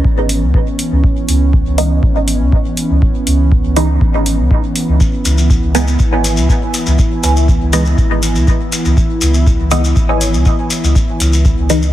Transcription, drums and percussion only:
0.05 kick loud
0.29 open hi-hat medium
0.54 kick loud
0.79 open hi-hat medium
1.04 kick loud
1.28 open hi-hat medium
1.53 kick loud
1.78 open hi-hat medium
2.03 kick loud
2.28 open hi-hat medium
2.52 kick loud
2.77 open hi-hat medium
3.02 kick loud
3.27 open hi-hat medium
3.52 kick loud
3.76 open hi-hat medium
4.01 kick loud
4.26 open hi-hat medium
4.51 kick loud
4.76 open hi-hat medium
5.00 kick loud
5.00 shekere soft
5.25 open hi-hat medium
5.25 shekere medium
5.38 shekere soft
5.50 kick loud
5.50 shekere soft
5.75 open hi-hat medium
5.75 shekere medium
5.87 shekere soft
5.99 kick loud
5.99 shekere soft
6.24 open hi-hat medium
6.24 shekere medium
6.37 shekere medium
6.49 kick loud
6.49 shekere soft
6.74 open hi-hat medium
6.74 shekere medium
6.86 shekere medium
6.99 kick loud
6.99 shekere soft
7.23 open hi-hat medium
7.23 shekere medium
7.36 shekere medium
7.48 kick loud
7.48 shekere soft
7.73 open hi-hat medium
7.73 shekere medium
7.85 shekere medium
7.98 kick loud
7.98 shekere soft
8.23 open hi-hat medium
8.23 shekere medium
8.35 shekere soft
8.47 kick loud
8.47 shekere soft
8.72 open hi-hat medium
8.72 shekere medium
8.85 shekere soft
8.97 kick loud
8.97 shekere soft
9.21 open hi-hat medium
9.21 shekere medium
9.34 shekere medium
9.47 kick loud
9.47 shekere soft
9.71 open hi-hat medium
9.71 shekere medium
9.84 shekere medium
9.96 kick loud
9.96 shekere soft
10.21 open hi-hat medium
10.21 shekere medium
10.34 shekere medium
10.45 kick loud
10.45 shekere soft
10.70 open hi-hat medium
10.70 shekere medium
10.84 shekere medium
10.95 kick loud
10.95 shekere soft
11.20 open hi-hat medium
11.20 shekere loud
11.33 shekere medium
11.45 kick loud
11.45 shekere soft
11.70 open hi-hat medium
11.70 shekere loud
11.82 shekere soft

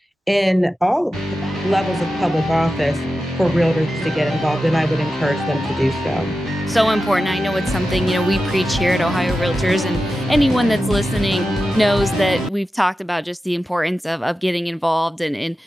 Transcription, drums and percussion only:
7.67 kick loud
7.67 crash medium
7.92 kick medium
7.92 closed hi-hat medium
8.07 snare loud
8.07 closed hi-hat medium
8.33 kick medium
8.33 closed hi-hat medium
8.48 closed hi-hat medium
8.74 kick medium
8.74 closed hi-hat medium
8.89 snare loud
8.89 closed hi-hat medium
9.14 closed hi-hat medium
9.29 kick loud
9.29 closed hi-hat medium
9.54 kick medium
9.54 closed hi-hat medium
9.69 snare loud
9.69 closed hi-hat medium
9.94 kick medium
9.94 closed hi-hat medium
10.09 closed hi-hat medium
10.34 kick medium
10.34 closed hi-hat medium
10.50 snare loud
10.50 closed hi-hat medium
10.76 closed hi-hat medium
10.91 kick loud
10.91 closed hi-hat medium
11.16 kick medium
11.16 snare soft
11.16 closed hi-hat medium
11.31 snare loud
11.31 closed hi-hat medium
11.56 kick medium
11.56 closed hi-hat medium
11.71 closed hi-hat medium
11.96 kick medium
11.96 closed hi-hat medium
12.12 snare loud
12.12 closed hi-hat medium
12.38 closed hi-hat medium

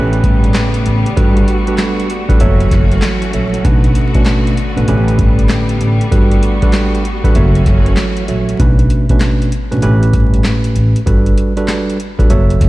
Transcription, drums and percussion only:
0.13 closed hi-hat soft
0.24 kick medium
0.24 closed hi-hat medium
0.44 closed hi-hat soft
0.54 snare loud
0.54 clap medium
0.54 closed hi-hat medium
0.74 closed hi-hat medium
0.86 closed hi-hat medium
1.06 closed hi-hat medium
1.17 kick loud
1.17 closed hi-hat loud
1.37 closed hi-hat medium
1.48 closed hi-hat medium
1.67 closed hi-hat medium
1.78 snare loud
1.78 clap medium
1.78 closed hi-hat loud
2.00 closed hi-hat soft
2.10 closed hi-hat medium
2.29 kick loud
2.29 closed hi-hat soft
2.40 closed hi-hat medium
2.61 closed hi-hat soft
2.71 kick medium
2.71 snare soft
2.71 closed hi-hat medium
2.91 closed hi-hat soft
3.02 snare loud
3.02 clap medium
3.02 closed hi-hat loud
3.22 closed hi-hat medium
3.33 closed hi-hat medium
3.54 closed hi-hat medium
3.65 kick loud
3.65 closed hi-hat loud
3.84 closed hi-hat medium
3.95 closed hi-hat medium
4.15 kick medium
4.15 closed hi-hat soft
4.26 snare loud
4.26 clap medium
4.26 closed hi-hat loud
4.47 closed hi-hat soft
4.57 closed hi-hat medium
4.77 closed hi-hat soft
4.88 closed hi-hat medium
5.08 closed hi-hat soft
5.18 kick medium
5.18 closed hi-hat medium
5.39 closed hi-hat soft
5.49 snare loud
5.49 clap medium
5.49 closed hi-hat medium
5.69 closed hi-hat medium
5.81 closed hi-hat medium
6.01 closed hi-hat medium
6.12 kick loud
6.12 closed hi-hat loud
6.32 closed hi-hat medium
6.43 closed hi-hat medium
6.62 kick medium
6.62 closed hi-hat soft
6.73 snare loud
6.73 clap medium
6.73 closed hi-hat loud
6.95 closed hi-hat soft
7.05 closed hi-hat medium
7.24 kick loud
7.24 closed hi-hat soft
7.35 closed hi-hat medium
7.55 closed hi-hat soft
7.66 kick medium
7.66 snare soft
7.66 closed hi-hat medium
7.86 closed hi-hat soft
7.97 snare loud
7.97 clap medium
7.97 closed hi-hat medium
8.17 closed hi-hat medium
8.28 closed hi-hat medium
8.49 closed hi-hat medium
8.59 kick loud
8.59 closed hi-hat medium
8.79 closed hi-hat medium
8.90 closed hi-hat medium
9.09 kick medium
9.09 closed hi-hat medium
9.20 snare loud
9.20 clap medium
9.20 closed hi-hat loud
9.42 closed hi-hat soft
9.52 closed hi-hat medium
9.72 closed hi-hat soft
9.82 closed hi-hat medium
10.03 closed hi-hat medium
10.13 kick medium
10.13 closed hi-hat medium
10.34 closed hi-hat soft
10.44 snare loud
10.44 clap medium
10.44 closed hi-hat medium
10.64 closed hi-hat medium
10.76 closed hi-hat medium
10.96 closed hi-hat medium
11.07 kick loud
11.07 closed hi-hat loud
11.26 closed hi-hat soft
11.38 closed hi-hat medium
11.57 closed hi-hat medium
11.68 snare loud
11.68 clap medium
11.68 closed hi-hat loud
11.90 closed hi-hat soft
12.00 closed hi-hat medium
12.19 kick loud
12.19 closed hi-hat soft
12.30 closed hi-hat medium
12.50 closed hi-hat soft
12.61 kick medium
12.61 snare soft
12.61 closed hi-hat medium

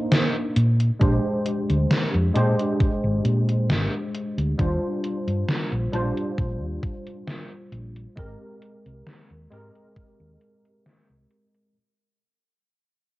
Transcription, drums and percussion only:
0.12 snare loud
0.12 closed hi-hat medium
0.56 closed hi-hat medium
0.80 closed hi-hat medium
1.01 kick loud
1.01 closed hi-hat medium
1.46 closed hi-hat medium
1.70 closed hi-hat soft
1.91 snare loud
1.91 closed hi-hat medium
2.35 closed hi-hat medium
2.59 closed hi-hat medium
2.80 kick loud
2.80 closed hi-hat medium
3.25 closed hi-hat medium
3.49 closed hi-hat medium
3.70 snare loud
3.70 closed hi-hat medium
4.14 closed hi-hat medium
4.38 closed hi-hat medium
4.59 kick loud
4.59 closed hi-hat medium
5.04 closed hi-hat medium
5.28 closed hi-hat soft
5.49 snare loud
5.49 closed hi-hat medium
5.93 closed hi-hat medium
6.17 closed hi-hat soft
6.38 kick loud
6.38 closed hi-hat medium
6.83 kick loud
6.83 closed hi-hat medium
7.07 closed hi-hat soft
7.28 snare loud
7.28 closed hi-hat medium
7.72 closed hi-hat medium
7.96 closed hi-hat soft
8.17 kick loud
8.17 closed hi-hat medium
8.62 closed hi-hat medium
8.86 closed hi-hat soft
9.07 snare loud
9.07 closed hi-hat medium
9.52 closed hi-hat medium
9.75 closed hi-hat soft
9.96 kick loud
9.96 closed hi-hat medium
10.41 closed hi-hat medium
10.65 closed hi-hat soft
10.86 snare loud
10.86 closed hi-hat medium
11.31 closed hi-hat medium
11.55 closed hi-hat soft

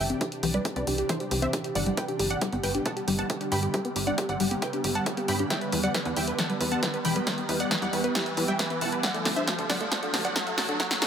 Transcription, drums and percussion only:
0.10 closed hi-hat soft
0.21 kick loud
0.21 closed hi-hat medium
0.32 closed hi-hat soft
0.43 open hi-hat loud
0.54 closed hi-hat soft
0.65 kick loud
0.65 closed hi-hat medium
0.76 closed hi-hat soft
0.87 open hi-hat medium
0.98 closed hi-hat soft
1.09 kick loud
1.09 closed hi-hat medium
1.20 closed hi-hat soft
1.31 open hi-hat loud
1.42 closed hi-hat soft
1.53 kick loud
1.53 closed hi-hat medium
1.64 closed hi-hat soft
1.75 open hi-hat medium
1.86 closed hi-hat soft
1.97 kick loud
1.97 closed hi-hat medium
2.08 closed hi-hat soft
2.19 open hi-hat loud
2.30 closed hi-hat soft
2.41 kick loud
2.41 closed hi-hat medium
2.53 closed hi-hat soft
2.63 open hi-hat medium
2.75 closed hi-hat soft
2.86 kick loud
2.86 closed hi-hat medium
2.97 closed hi-hat soft
3.08 open hi-hat loud
3.19 closed hi-hat soft
3.30 kick loud
3.30 closed hi-hat medium
3.41 closed hi-hat soft
3.52 open hi-hat loud
3.63 closed hi-hat soft
3.74 kick loud
3.74 closed hi-hat medium
3.85 closed hi-hat soft
3.96 open hi-hat loud
4.07 closed hi-hat soft
4.18 kick loud
4.18 closed hi-hat medium
4.29 closed hi-hat soft
4.40 open hi-hat medium
4.51 closed hi-hat soft
4.62 kick loud
4.62 closed hi-hat medium
4.73 closed hi-hat soft
4.84 open hi-hat loud
4.95 closed hi-hat soft
5.06 kick loud
5.06 closed hi-hat medium
5.17 closed hi-hat soft
5.28 open hi-hat medium
5.39 closed hi-hat soft
5.50 kick loud
5.50 snare soft
5.50 closed hi-hat medium
5.61 closed hi-hat soft
5.72 open hi-hat loud
5.83 closed hi-hat soft
5.94 kick loud
5.94 snare soft
5.94 closed hi-hat medium
6.06 closed hi-hat soft
6.16 open hi-hat medium
6.28 closed hi-hat soft
6.39 kick loud
6.39 snare medium
6.39 closed hi-hat medium
6.50 closed hi-hat soft
6.61 open hi-hat loud
6.72 closed hi-hat soft
6.83 kick loud
6.83 snare medium
6.83 closed hi-hat medium
6.94 closed hi-hat soft
7.05 open hi-hat medium
7.16 closed hi-hat soft
7.27 kick loud
7.27 snare medium
7.27 closed hi-hat medium
7.38 closed hi-hat soft
7.49 open hi-hat loud
7.60 closed hi-hat soft
7.71 kick loud
7.71 snare medium
7.71 closed hi-hat medium
7.82 closed hi-hat soft
7.93 open hi-hat medium
8.04 closed hi-hat soft
8.15 kick loud
8.15 snare medium
8.15 closed hi-hat medium
8.26 closed hi-hat soft
8.37 open hi-hat loud
8.48 closed hi-hat soft
8.59 kick loud
8.59 snare medium
8.59 closed hi-hat medium
8.70 closed hi-hat soft
8.81 open hi-hat medium
8.92 closed hi-hat soft
9.03 kick loud
9.03 snare medium
9.03 closed hi-hat medium
9.14 closed hi-hat soft
9.25 snare medium
9.25 open hi-hat loud
9.37 closed hi-hat soft
9.47 kick loud
9.47 snare medium
9.47 closed hi-hat loud
9.59 closed hi-hat soft
9.70 snare medium
9.70 open hi-hat medium
9.81 closed hi-hat soft
9.92 kick loud
9.92 snare medium
9.92 closed hi-hat loud
10.03 closed hi-hat soft
10.14 snare medium
10.14 open hi-hat loud
10.25 closed hi-hat soft
10.36 kick loud
10.36 snare medium
10.36 closed hi-hat loud
10.47 closed hi-hat soft
10.58 snare medium
10.58 open hi-hat medium
10.69 closed hi-hat soft
10.80 kick loud
10.80 snare medium
10.80 closed hi-hat medium
10.91 snare medium
10.91 closed hi-hat soft
11.02 snare medium
11.02 open hi-hat loud

